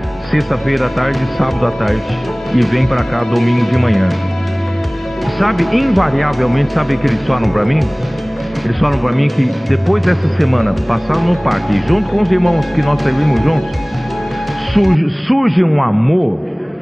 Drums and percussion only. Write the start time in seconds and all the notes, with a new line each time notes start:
0.03 kick, ride
0.24 darbuka tek
0.40 ride, darbuka tek
0.62 darbuka tek
0.77 ride
0.97 ride, darbuka tek
1.14 snare, ride, darbuka tek
1.36 darbuka tek
1.51 kick, ride, darbuka dum
1.73 darbuka tek
1.88 kick, ride, darbuka tek
2.09 snare, darbuka tek, darbuka dum
2.25 ride
2.46 snare, darbuka tek
2.62 snare, ride, darbuka tek
2.82 kick, darbuka tek, darbuka dum
2.99 kick, ride
3.20 darbuka tek
3.36 ride, darbuka tek
3.57 snare, darbuka tek
3.73 ride
3.93 ride, darbuka tek
4.10 snare, ride, darbuka tek
4.31 darbuka tek
4.47 ride
4.68 darbuka tek
4.84 kick, ride, darbuka tek
5.05 darbuka tek
5.22 snare, ride
5.42 darbuka tek
5.57 snare, ride, darbuka tek
5.79 snare, darbuka tek
5.96 kick, ride
6.14 darbuka tek
6.33 ride, darbuka tek
6.52 darbuka tek
6.70 ride
6.89 ride, darbuka tek
7.06 snare, ride, darbuka tek
7.25 darbuka tek
7.43 kick, ride, darbuka dum
7.62 darbuka tek
7.80 kick, ride, darbuka tek
8.00 snare, darbuka tek, darbuka dum
8.18 ride
8.36 snare, darbuka tek
8.54 snare, ride, darbuka tek
8.74 kick, darbuka tek, darbuka dum
8.93 kick, ride
9.12 darbuka tek
9.29 ride, darbuka tek
9.49 snare, darbuka tek
9.66 ride
9.86 ride, darbuka tek
10.03 snare, ride, darbuka tek
10.24 darbuka tek
10.41 ride
10.60 darbuka tek
10.76 kick, ride, darbuka tek
10.97 darbuka tek
11.14 snare, ride
11.34 darbuka tek
11.51 snare, ride, darbuka tek
11.71 snare, darbuka tek
11.88 kick, ride
12.09 darbuka tek
12.24 ride, darbuka tek
12.45 darbuka tek
12.62 ride
12.83 ride, darbuka tek
12.98 snare, ride, darbuka tek
13.19 darbuka tek
13.36 kick, ride, darbuka dum
13.57 darbuka tek
13.73 kick, ride, darbuka tek
13.94 snare, darbuka tek, darbuka dum
14.10 ride
14.31 snare, darbuka tek
14.47 snare, ride, darbuka tek
14.68 kick, darbuka tek, darbuka dum
14.84 kick, ride